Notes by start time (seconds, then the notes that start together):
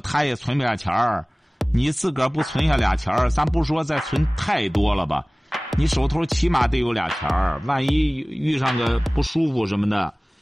1.61 kick
2.39 clap
2.59 kick
2.79 kick
3.18 kick
3.47 kick
3.96 clap
4.16 kick
4.75 kick
5.53 clap
5.73 kick
5.92 kick
6.32 kick
6.61 kick
7.10 clap
7.30 kick
7.88 kick
8.67 clap
8.87 kick
9.06 kick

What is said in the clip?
他也存不下钱儿。你自个儿不存下俩钱儿，咱不说再存太多了吧，你手头起码得有俩钱儿。万一遇上个不舒服什么的，